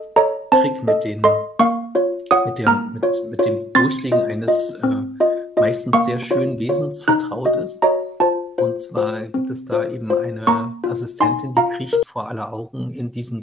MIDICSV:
0, 0, Header, 1, 2, 480
1, 0, Start_track
1, 0, Key_signature, -5, "minor"
1, 0, Tempo, 720288
1, 1064, Time_signature, 6, 3, 24, 8
1, 3953, Tempo, 756620
1, 6833, Tempo, 729927
1, 7857, End_track
2, 0, Start_track
2, 0, Title_t, "Handbells"
2, 0, Program_c, 0, 14
2, 0, Note_on_c, 0, 69, 56
2, 0, Note_on_c, 0, 75, 56
2, 0, Note_on_c, 0, 84, 97
2, 87, Note_off_c, 0, 69, 0
2, 89, Note_off_c, 0, 75, 0
2, 93, Note_off_c, 0, 84, 0
2, 108, Note_on_c, 0, 69, 55
2, 109, Note_on_c, 0, 82, 92
2, 111, Note_on_c, 0, 75, 54
2, 117, Note_on_c, 0, 73, 70
2, 324, Note_off_c, 0, 69, 0
2, 325, Note_off_c, 0, 75, 0
2, 336, Note_off_c, 0, 73, 0
2, 339, Note_off_c, 0, 82, 0
2, 346, Note_on_c, 0, 60, 65
2, 346, Note_on_c, 0, 81, 93
2, 354, Note_on_c, 0, 72, 66
2, 579, Note_off_c, 0, 60, 0
2, 583, Note_on_c, 0, 69, 53
2, 586, Note_on_c, 0, 75, 61
2, 800, Note_off_c, 0, 69, 0
2, 802, Note_off_c, 0, 72, 0
2, 802, Note_off_c, 0, 75, 0
2, 806, Note_off_c, 0, 81, 0
2, 825, Note_on_c, 0, 69, 53
2, 825, Note_on_c, 0, 84, 103
2, 833, Note_on_c, 0, 75, 73
2, 1039, Note_off_c, 0, 69, 0
2, 1051, Note_off_c, 0, 75, 0
2, 1054, Note_off_c, 0, 84, 0
2, 1062, Note_on_c, 0, 58, 79
2, 1063, Note_on_c, 0, 85, 105
2, 1070, Note_on_c, 0, 77, 81
2, 1293, Note_off_c, 0, 58, 0
2, 1300, Note_on_c, 0, 65, 58
2, 1303, Note_on_c, 0, 73, 60
2, 1515, Note_off_c, 0, 65, 0
2, 1516, Note_off_c, 0, 73, 0
2, 1516, Note_off_c, 0, 77, 0
2, 1520, Note_off_c, 0, 85, 0
2, 1538, Note_on_c, 0, 87, 99
2, 1539, Note_on_c, 0, 65, 53
2, 1541, Note_on_c, 0, 73, 60
2, 1547, Note_on_c, 0, 78, 73
2, 1754, Note_off_c, 0, 65, 0
2, 1755, Note_off_c, 0, 73, 0
2, 1765, Note_off_c, 0, 78, 0
2, 1768, Note_off_c, 0, 87, 0
2, 1777, Note_on_c, 0, 58, 67
2, 1777, Note_on_c, 0, 89, 105
2, 1785, Note_on_c, 0, 82, 83
2, 2010, Note_off_c, 0, 58, 0
2, 2017, Note_on_c, 0, 65, 58
2, 2020, Note_on_c, 0, 73, 58
2, 2234, Note_off_c, 0, 65, 0
2, 2236, Note_off_c, 0, 73, 0
2, 2259, Note_on_c, 0, 65, 60
2, 2261, Note_on_c, 0, 73, 63
2, 2473, Note_off_c, 0, 89, 0
2, 2476, Note_off_c, 0, 65, 0
2, 2477, Note_off_c, 0, 82, 0
2, 2478, Note_off_c, 0, 73, 0
2, 2499, Note_on_c, 0, 60, 77
2, 2499, Note_on_c, 0, 93, 103
2, 2507, Note_on_c, 0, 84, 80
2, 2734, Note_off_c, 0, 60, 0
2, 2743, Note_on_c, 0, 65, 57
2, 2747, Note_on_c, 0, 75, 62
2, 2960, Note_off_c, 0, 65, 0
2, 2961, Note_off_c, 0, 75, 0
2, 2984, Note_on_c, 0, 65, 53
2, 2987, Note_on_c, 0, 75, 59
2, 3201, Note_off_c, 0, 65, 0
2, 3202, Note_off_c, 0, 75, 0
2, 3222, Note_on_c, 0, 60, 67
2, 3439, Note_off_c, 0, 93, 0
2, 3443, Note_off_c, 0, 84, 0
2, 3458, Note_off_c, 0, 60, 0
2, 3467, Note_on_c, 0, 65, 53
2, 3470, Note_on_c, 0, 75, 59
2, 3685, Note_off_c, 0, 65, 0
2, 3687, Note_off_c, 0, 75, 0
2, 3711, Note_on_c, 0, 65, 58
2, 3714, Note_on_c, 0, 75, 60
2, 3930, Note_off_c, 0, 65, 0
2, 3931, Note_off_c, 0, 75, 0
2, 3954, Note_on_c, 0, 58, 73
2, 3954, Note_on_c, 0, 85, 103
2, 3961, Note_on_c, 0, 77, 73
2, 4184, Note_off_c, 0, 58, 0
2, 4191, Note_on_c, 0, 65, 54
2, 4195, Note_on_c, 0, 73, 57
2, 4410, Note_off_c, 0, 65, 0
2, 4412, Note_off_c, 0, 73, 0
2, 4434, Note_on_c, 0, 65, 50
2, 4437, Note_on_c, 0, 73, 50
2, 4652, Note_off_c, 0, 85, 0
2, 4653, Note_off_c, 0, 65, 0
2, 4655, Note_off_c, 0, 73, 0
2, 4656, Note_off_c, 0, 77, 0
2, 4679, Note_on_c, 0, 90, 90
2, 4680, Note_on_c, 0, 63, 61
2, 4687, Note_on_c, 0, 82, 69
2, 4911, Note_off_c, 0, 63, 0
2, 4917, Note_on_c, 0, 66, 42
2, 4920, Note_on_c, 0, 75, 50
2, 5131, Note_off_c, 0, 66, 0
2, 5133, Note_off_c, 0, 75, 0
2, 5134, Note_off_c, 0, 82, 0
2, 5137, Note_off_c, 0, 90, 0
2, 5152, Note_on_c, 0, 82, 74
2, 5154, Note_on_c, 0, 66, 45
2, 5156, Note_on_c, 0, 75, 48
2, 5161, Note_on_c, 0, 73, 57
2, 5371, Note_off_c, 0, 66, 0
2, 5372, Note_off_c, 0, 75, 0
2, 5382, Note_off_c, 0, 73, 0
2, 5384, Note_off_c, 0, 82, 0
2, 5393, Note_on_c, 0, 65, 57
2, 5393, Note_on_c, 0, 81, 69
2, 5401, Note_on_c, 0, 72, 54
2, 5626, Note_off_c, 0, 65, 0
2, 5628, Note_off_c, 0, 72, 0
2, 5634, Note_on_c, 0, 65, 44
2, 5635, Note_on_c, 0, 72, 48
2, 5852, Note_off_c, 0, 65, 0
2, 5853, Note_off_c, 0, 72, 0
2, 5878, Note_on_c, 0, 65, 41
2, 5879, Note_on_c, 0, 72, 43
2, 6092, Note_off_c, 0, 81, 0
2, 6094, Note_off_c, 0, 65, 0
2, 6095, Note_off_c, 0, 72, 0
2, 6116, Note_on_c, 0, 60, 50
2, 6350, Note_off_c, 0, 60, 0
2, 6356, Note_on_c, 0, 65, 39
2, 6360, Note_on_c, 0, 72, 42
2, 6574, Note_off_c, 0, 65, 0
2, 6575, Note_off_c, 0, 72, 0
2, 6597, Note_on_c, 0, 65, 41
2, 6599, Note_on_c, 0, 72, 49
2, 6810, Note_off_c, 0, 65, 0
2, 6811, Note_off_c, 0, 72, 0
2, 6833, Note_on_c, 0, 58, 69
2, 6833, Note_on_c, 0, 85, 88
2, 6841, Note_on_c, 0, 82, 70
2, 7073, Note_on_c, 0, 65, 53
2, 7294, Note_off_c, 0, 82, 0
2, 7297, Note_off_c, 0, 85, 0
2, 7314, Note_on_c, 0, 63, 45
2, 7316, Note_on_c, 0, 84, 82
2, 7323, Note_on_c, 0, 80, 64
2, 7460, Note_off_c, 0, 65, 0
2, 7543, Note_off_c, 0, 80, 0
2, 7547, Note_off_c, 0, 84, 0
2, 7553, Note_on_c, 0, 65, 51
2, 7553, Note_on_c, 0, 82, 85
2, 7556, Note_off_c, 0, 63, 0
2, 7561, Note_on_c, 0, 77, 64
2, 7790, Note_on_c, 0, 70, 53
2, 7857, Note_off_c, 0, 58, 0
2, 7857, Note_off_c, 0, 65, 0
2, 7857, Note_off_c, 0, 70, 0
2, 7857, Note_off_c, 0, 77, 0
2, 7857, Note_off_c, 0, 82, 0
2, 7857, End_track
0, 0, End_of_file